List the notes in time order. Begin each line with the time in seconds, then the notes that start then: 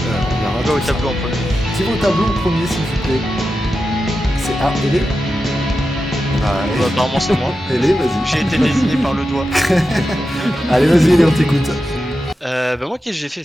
Already playing: E1 E2 B2 E3 E4 E5
0.00 E3
0.13 E2 B2 E3 F#4 F#5
0.22 kick
0.30 E1 E2 B2 E3, kick, crash
0.49 B1
0.65 E1 G#4 G#5, snare, crash
0.80 E1 B2 E3 B4 B5
0.85 E2
0.91 kick
0.99 E1, kick, crash
1.17 B1
1.32 B1 E2 B2 E3, snare, crash
1.48 A1 A2 E3, kick, crash
1.52 A3
1.66 A1 A4 A5, crash
1.85 E1
1.99 A1 A2 E3 C#5 C#6, snare, crash
2.04 A3
2.19 A1
2.28 kick
2.36 A1 B4 B5, kick, crash
2.52 E2 E3 A3 A4 A5
2.56 A2
2.68 A1 A2 E3 A3, snare, crash
2.85 A2 E3
2.90 A3
2.96 kick
3.04 A1 A4 A5, kick, crash
3.22 E1 F#4 F#5
3.36 A1 A2 E3, snare, crash
3.40 A3 E4 E5
3.56 A1
3.65 kick
3.73 A1 G#4 G#5, kick, crash
3.88 E2 A2 E3 A3
4.06 A1 A2 E3 A3, snare, crash
4.23 C#2 C#3 G#3 C#4, kick
4.42 C#2 F#4 F#5, crash
4.59 G#1
4.74 C#2 C#3 G#3 E4 E5, snare, crash
4.78 C#4
4.94 C#2
5.02 kick
5.10 C#2 E4 E5, kick, crash
5.25 G#2 C#3 G#3 C#4
5.44 C#2 C#3 G#3 C#4, snare, crash
5.60 C#3 G#3 C#4
5.70 kick
5.79 C#2, kick, crash
5.96 G#1
6.10 C#2 C#3 G#3, snare, crash
6.14 C#4
6.30 C#2
6.38 kick
6.47 C#2, kick, crash
6.62 G#2 C#3 G#3 C#4
6.80 F2 C#3 G#3 C#4 E4 E5, snare, crash
6.98 snare
7.14 F#1 F#2 C#3 F#3 F#4 F#5
7.31 F#1 F#2 C#3 F#3
7.48 F#2 A4 A5
7.66 F#2
7.81 F#1 G#4 G#5
7.97 F#1 F#4 F#5
8.18 F#1
8.34 E1 C#4 C#5
8.51 F#1 F#2 C#3 F#3
8.68 F#1 F#2 C#3 F#3
8.86 F#1
9.04 C#2
9.21 E2
9.39 F#1
9.53 F#1 F#4 F#5
9.73 F#1
9.88 C#2 C#3 G#3 C#4 E4 E5
10.04 C#2 C#3 G#3 C#4
10.23 C#3 C#4 C#5
10.40 C#3
10.56 C#2 D#4 D#5
10.73 C#2 E4 E5
10.92 C#2
11.09 B1 G#4 G#5
11.26 C#2 C#3 G#3 C#4
11.44 C#2 C#3 G#3 C#4
11.61 C#2
11.78 G#1
11.96 B2
12.13 C#2
12.28 C#2 F#5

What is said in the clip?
Euh, on regardera Il va au ça. tableau en premier? Qui va au tableau en premier, s'il vous plaît? C'est ah, Elé? Ah bah, bah, apparemment, c'est moi. Elé, vas-y. J'ai été désigné par le doigt. Allez, vas-y, Elé, on t'écoute. Euh, bah moi, qu'est-ce que j'ai fait?